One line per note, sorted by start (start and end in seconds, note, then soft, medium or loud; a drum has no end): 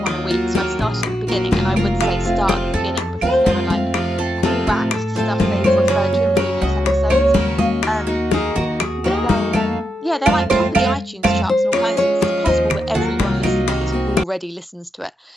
0.00 0.73 D#2 medium
0.00 0.30 D#5 medium
0.06 0.30 D#3 medium
0.06 0.30 F#3 medium
0.06 0.30 A#3 medium
0.06 0.29 F4 medium
0.06 high bongo medium
0.06 high conga soft
0.06 claves medium
0.30 0.54 F#3 soft
0.30 0.54 A#3 soft
0.30 0.54 F4 medium
0.30 0.54 F#4 medium
0.30 high bongo soft
0.30 high conga soft
0.55 1.02 D#3 medium
0.55 1.02 F#3 medium
0.55 1.02 A#3 medium
0.55 1.02 F4 medium
0.55 0.81 F#4 medium
0.55 0.79 A#4 medium
0.55 high bongo medium
0.55 high conga medium
0.79 1.48 A#1 medium
0.79 1.03 G#4 medium
0.79 high bongo soft
0.79 high conga soft
1.03 1.28 F#4 medium
1.03 muted steel-string acoustic guitar stroke medium
1.03 high bongo medium
1.03 high conga soft
1.03 claves medium
1.27 1.50 F#3 soft
1.27 1.51 A#3 soft
1.27 1.51 F4 soft
1.27 1.75 A#4 medium
1.27 high conga soft
1.31 1.78 F#4 medium
1.51 2.67 F1 medium
1.51 1.75 D#3 medium
1.51 1.75 F#3 medium
1.51 1.76 A#3 medium
1.51 1.75 F4 medium
1.51 high bongo soft
1.51 low bongo medium
1.51 high conga medium
1.76 2.00 F#3 soft
1.76 2.00 A#3 soft
1.76 1.99 F4 soft
1.76 2.00 A#4 medium
1.76 2.00 F5 medium
1.76 high bongo soft
1.76 high conga medium
1.76 claves medium
2.00 2.24 C3 medium
2.00 2.24 F3 medium
2.00 2.24 A3 medium
2.00 2.24 C4 medium
2.00 2.48 F4 medium
2.00 2.24 F4 medium
2.00 2.24 A4 loud
2.00 high bongo medium
2.00 high conga soft
2.24 2.48 A3 soft
2.24 2.49 C4 soft
2.24 2.48 F4 soft
2.24 2.70 F4 medium
2.24 high bongo soft
2.24 high conga soft
2.48 2.96 C3 medium
2.48 2.97 F3 medium
2.48 2.97 A3 medium
2.48 2.97 C4 medium
2.48 2.97 F4 medium
2.48 2.73 C5 medium
2.48 high bongo medium
2.48 high conga medium
2.48 claves medium
2.73 3.18 F2 medium
2.73 3.21 A4 medium
2.73 3.23 A4 medium
2.73 high bongo soft
2.73 high conga soft
2.98 muted steel-string acoustic guitar stroke medium
2.98 high bongo medium
2.98 high conga soft
3.21 3.44 D#2 medium
3.21 3.46 A3 soft
3.21 3.46 C4 soft
3.21 3.45 F4 soft
3.21 3.68 C5 medium
3.21 3.45 F5 medium
3.21 high conga soft
3.21 claves medium
3.46 4.61 F2 medium
3.46 3.69 C3 medium
3.46 3.70 F3 medium
3.46 3.70 A3 medium
3.46 3.69 C4 medium
3.46 3.68 F4 medium
3.46 3.70 C5 medium
3.46 high bongo soft
3.46 low bongo medium
3.46 high conga medium
3.70 3.94 A3 soft
3.70 3.94 C4 soft
3.70 3.93 F4 soft
3.70 4.17 F5 medium
3.70 high bongo soft
3.70 high conga medium
3.94 4.18 C3 medium
3.94 4.18 F3 medium
3.94 4.18 A3 medium
3.94 4.18 C4 medium
3.94 4.17 F4 medium
3.94 high bongo medium
3.94 high conga soft
3.94 claves medium
4.18 4.43 A3 soft
4.18 4.42 C4 soft
4.18 4.42 F4 soft
4.18 4.42 A4 medium
4.18 high bongo soft
4.18 high conga soft
4.43 4.90 C3 medium
4.43 4.90 F3 medium
4.43 4.91 A3 medium
4.43 4.91 C4 medium
4.43 4.91 F4 medium
4.43 4.66 A4 medium
4.43 4.67 C5 medium
4.43 high bongo soft
4.43 high conga medium
4.67 5.36 A2 medium
4.67 5.14 A4 medium
4.67 4.93 A#4 medium
4.67 high bongo soft
4.67 high conga soft
4.91 5.16 A4 medium
4.91 muted steel-string acoustic guitar stroke medium
4.91 high bongo medium
4.91 high conga soft
4.91 claves medium
5.15 5.39 A3 soft
5.15 5.39 C4 soft
5.15 5.39 F4 soft
5.15 5.66 A4 medium
5.15 5.63 C5 medium
5.15 high conga soft
5.40 6.55 F#2 medium
5.40 5.63 C3 medium
5.40 5.64 F3 medium
5.40 5.64 A3 medium
5.40 5.64 C4 medium
5.40 5.63 F4 medium
5.40 high bongo soft
5.40 low bongo medium
5.40 high conga medium
5.64 5.88 A3 soft
5.64 5.88 C4 soft
5.64 5.88 F4 soft
5.64 5.88 C5 medium
5.64 5.88 C#5 medium
5.64 high bongo soft
5.64 high conga medium
5.64 claves medium
5.88 6.12 C#3 medium
5.88 6.12 F#3 medium
5.88 6.12 A#3 medium
5.88 6.36 C#4 medium
5.88 6.13 C#4 medium
5.88 6.11 F#4 medium
5.88 high bongo medium
5.88 high conga soft
6.13 6.36 A#3 soft
6.13 6.37 C#4 soft
6.13 6.36 F#4 soft
6.13 high bongo soft
6.13 high conga soft
6.37 6.84 C#3 medium
6.37 6.85 F#3 medium
6.37 6.85 A#3 medium
6.37 6.85 C#4 medium
6.37 6.85 F#4 medium
6.37 6.61 A#4 medium
6.37 6.61 C#5 medium
6.37 high bongo medium
6.37 high conga medium
6.37 claves medium
6.61 7.31 C#2 medium
6.61 7.09 F#4 medium
6.61 6.69 D#5 medium
6.61 high bongo soft
6.61 high conga soft
6.86 7.09 C#5 medium
6.86 muted steel-string acoustic guitar stroke medium
6.86 high bongo medium
6.86 high conga soft
7.10 7.34 A#3 soft
7.10 7.34 C#4 soft
7.10 7.33 F#4 medium
7.10 7.34 C#5 medium
7.10 7.59 C#5 medium
7.10 high conga soft
7.10 claves medium
7.34 8.50 D#2 loud
7.34 7.58 C#3 medium
7.34 7.58 F#3 medium
7.34 7.58 A#3 medium
7.34 7.58 C#4 medium
7.34 7.57 F#4 medium
7.34 7.58 A#4 medium
7.34 high bongo soft
7.34 low bongo medium
7.34 high conga medium
7.58 7.82 A#3 soft
7.58 7.82 C#4 soft
7.58 7.82 F#4 soft
7.58 8.06 D#5 medium
7.58 7.66 F5 medium
7.58 high bongo soft
7.58 high conga medium
7.82 8.06 D#3 medium
7.82 8.06 A#3 medium
7.82 8.07 D#4 medium
7.82 8.06 F#4 medium
7.82 high bongo medium
7.82 high conga soft
7.82 claves medium
8.07 8.31 A#3 soft
8.07 8.31 D#4 soft
8.07 8.31 F#4 medium
8.07 8.31 F#4 soft
8.07 high bongo soft
8.07 high conga soft
8.31 8.79 D#3 medium
8.31 8.79 A#3 medium
8.31 8.80 D#4 medium
8.31 8.80 F#4 medium
8.31 8.57 G#4 loud
8.31 8.55 A#4 medium
8.31 high bongo medium
8.31 high conga medium
8.56 9.25 D#2 medium
8.56 9.03 F#4 medium
8.56 8.64 A#4 medium
8.56 high bongo soft
8.56 high conga soft
8.80 9.04 G#4 medium
8.80 muted steel-string acoustic guitar stroke medium
8.80 high bongo medium
8.80 high conga soft
8.80 claves medium
9.04 9.28 A#3 soft
9.04 9.29 D#4 soft
9.04 9.28 F#4 medium
9.04 9.54 G#4 medium
9.04 9.52 A#4 medium
9.04 high conga soft
9.29 9.75 F2 medium
9.29 9.53 D#3 medium
9.29 9.53 A#3 medium
9.29 9.53 D#4 medium
9.29 9.52 F#4 medium
9.29 high bongo soft
9.29 low bongo medium
9.29 high conga medium
9.53 9.78 A#3 soft
9.53 9.78 D#4 soft
9.53 9.77 F#4 soft
9.53 11.21 A4 medium
9.53 9.77 F5 medium
9.53 high bongo soft
9.53 high conga medium
9.53 claves medium
10.26 10.45 F2 medium
10.26 10.42 A3 loud
10.26 10.42 C4 medium
10.26 10.42 F4 medium
10.26 10.42 A4 medium
10.26 10.42 C5 medium
10.26 low bongo loud
10.26 high conga medium
10.26 claves loud
10.50 10.69 F2 loud
10.50 10.66 A3 medium
10.50 10.66 C4 medium
10.50 10.66 F4 loud
10.50 10.66 F4 medium
10.50 10.66 A4 medium
10.50 10.66 C5 medium
10.50 low bongo medium
10.50 high conga medium
10.50 claves loud
10.75 10.94 F2 medium
10.75 10.91 A3 medium
10.75 10.91 C4 medium
10.75 10.91 F4 loud
10.75 10.91 F4 medium
10.75 10.91 A4 medium
10.75 10.91 C5 medium
10.75 low bongo medium
10.75 high conga loud
10.75 claves loud
11.23 11.42 F2 loud
11.23 11.40 A3 medium
11.23 11.40 C4 medium
11.23 11.39 F4 medium
11.23 11.40 F4 medium
11.23 11.40 A4 medium
11.23 11.40 C5 medium
11.23 low bongo medium
11.23 high conga loud
11.23 claves medium
11.49 11.72 C5 medium
11.72 11.96 F3 medium
11.72 11.96 G#3 medium
11.72 11.96 C#4 medium
11.72 11.95 F4 medium
11.72 11.96 C#5 loud
11.72 high bongo medium
11.72 high conga soft
11.72 claves medium
11.97 12.20 G#3 soft
11.97 12.21 C#4 soft
11.97 12.21 F4 soft
11.97 12.45 G#4 medium
11.97 12.46 C#5 loud
11.97 high bongo soft
11.97 high conga soft
12.21 12.69 F3 medium
12.21 12.70 G#3 medium
12.21 12.70 C#4 medium
12.21 12.70 F4 medium
12.21 high bongo medium
12.21 high conga medium
12.46 13.15 D#2 medium
12.46 12.93 D#4 medium
12.46 12.96 C5 medium
12.46 high bongo soft
12.46 high conga soft
12.70 muted steel-string acoustic guitar stroke medium
12.70 high bongo medium
12.70 high conga soft
12.70 low conga medium
12.70 claves medium
12.94 13.18 F#3 soft
12.94 13.19 A#3 medium
12.94 13.18 F4 medium
12.94 13.42 F#4 medium
12.94 13.41 A#4 medium
12.94 high conga soft
12.94 low conga medium
13.19 14.23 C2 loud
13.19 13.43 D#3 medium
13.19 13.43 F#3 medium
13.19 13.43 A#3 medium
13.19 13.42 F4 medium
13.19 high bongo medium
13.19 low bongo medium
13.19 high conga medium
13.43 13.67 F#3 soft
13.43 13.67 A#3 soft
13.43 13.67 D#4 medium
13.43 13.67 F4 medium
13.43 14.23 F#4 medium
13.43 high bongo soft
13.43 high conga medium
13.43 claves medium
13.67 13.91 C3 medium
13.67 13.92 D#3 medium
13.67 13.92 A#3 medium
13.67 13.92 C4 medium
13.67 14.15 D#4 medium
13.67 13.91 F#4 medium
13.67 high bongo medium
13.67 high conga soft
13.92 14.17 A#3 soft
13.92 14.16 C4 medium
13.92 14.16 F#4 medium
13.92 high conga soft
14.17 14.23 C3 medium
14.17 14.23 D#3 medium
14.17 14.23 A#3 medium
14.17 14.23 C4 medium
14.17 14.23 F#4 medium
14.17 high bongo medium
14.17 high conga medium
14.17 claves medium